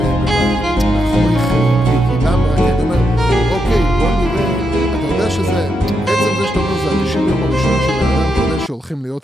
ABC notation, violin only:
X:1
M:4/4
L:1/8
Q:"Swing" 1/4=166
K:Ab
V:1 name="Violin"
z A2 F E3 D- | D3 =B, ^C3 z | z B A G F3 =E- | =E _F2 _E F3 z |
z c2 A G3 E | z c2 A G3 =E |]